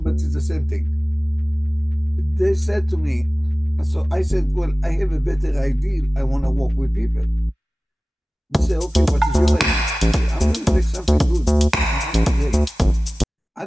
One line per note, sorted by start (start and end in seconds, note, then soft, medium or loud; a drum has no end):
0.05 4.28 D2 medium
0.05 shaker soft
0.19 shaker soft
0.32 shaker medium
0.46 shaker soft
0.58 shaker soft
0.72 shaker soft
0.85 shaker medium
0.99 shaker soft
1.11 shaker soft
1.38 shaker medium
1.52 shaker soft
1.65 shaker soft
1.79 shaker soft
1.91 shaker medium
2.06 shaker soft
2.18 shaker soft
2.32 shaker soft
2.44 shaker medium
2.59 shaker soft
2.71 shaker soft
2.85 shaker soft
2.97 shaker medium
3.11 shaker soft
3.24 shaker soft
3.51 shaker medium
3.65 shaker soft
3.77 shaker soft
3.91 shaker soft
4.04 shaker medium
4.18 shaker soft
4.30 6.40 G1 medium
4.30 shaker soft
4.45 shaker soft
4.57 shaker medium
4.71 shaker soft
4.84 shaker soft
4.98 shaker soft
5.10 shaker medium
5.24 shaker soft
5.37 shaker soft
5.63 shaker medium
5.77 shaker soft
5.90 shaker soft
6.04 shaker soft
6.16 shaker medium
6.31 shaker soft
6.43 7.49 A1 medium
6.43 shaker soft
6.57 shaker soft
6.69 shaker medium
6.84 shaker soft
6.96 shaker soft
7.10 shaker soft
7.22 shaker medium
7.37 shaker soft
8.55 8.66 D2 medium
8.55 kick loud
8.55 closed hi-hat soft
8.55 shaker soft
8.69 shaker soft
8.81 shaker medium
8.95 9.05 D2 loud
8.95 closed hi-hat medium
8.95 shaker soft
9.08 kick loud
9.08 closed hi-hat soft
9.08 shaker soft
9.22 low woodblock medium
9.22 shaker soft
9.34 9.55 D2 loud
9.34 shaker medium
9.48 closed hi-hat medium
9.48 shaker soft
9.61 9.72 D2 medium
9.61 finger snap medium
9.61 kick loud
9.61 closed hi-hat soft
9.61 shaker soft
9.88 shaker medium
10.01 10.11 A1 medium
10.01 closed hi-hat medium
10.01 shaker soft
10.14 kick loud
10.14 closed hi-hat soft
10.14 shaker soft
10.28 shaker soft
10.41 10.52 D2 loud
10.41 shaker medium
10.55 closed hi-hat medium
10.55 shaker soft
10.67 10.78 D2 loud
10.67 kick loud
10.67 closed hi-hat soft
10.67 shaker soft
10.82 shaker soft
10.94 shaker medium
11.08 11.17 D2 loud
11.08 closed hi-hat medium
11.08 shaker soft
11.20 kick loud
11.20 closed hi-hat soft
11.20 shaker soft
11.35 shaker soft
11.47 11.68 D2 loud
11.47 shaker medium
11.61 closed hi-hat medium
11.61 shaker soft
11.73 11.84 D2 medium
11.73 finger snap medium
11.73 kick loud
11.73 closed hi-hat soft
11.73 shaker soft
12.00 shaker medium
12.14 12.24 A1 medium
12.14 closed hi-hat medium
12.14 shaker soft
12.26 kick loud
12.26 closed hi-hat soft
12.26 shaker soft
12.41 shaker soft
12.53 12.64 D2 loud
12.53 shaker medium
12.67 closed hi-hat medium
12.67 shaker soft
12.80 12.90 G1 loud
12.80 kick loud
12.80 closed hi-hat soft
12.80 shaker soft
12.94 shaker soft
13.07 shaker medium
13.20 closed hi-hat medium